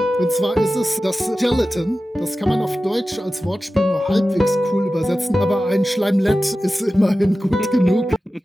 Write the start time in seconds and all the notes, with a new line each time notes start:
Already playing: D2 D4 B4
0.56 D3 A4
1.20 F#4
1.51 D2 A4
2.15 D4
2.46 D3 F#4
3.12 D4
3.43 G2
3.76 C#5
4.09 G3
4.40 D3 B4
5.03 B3
5.34 G2 B4
6.28 D3 G4
6.94 G3
7.24 E3
7.53 B4
7.88 B3
8.13 A4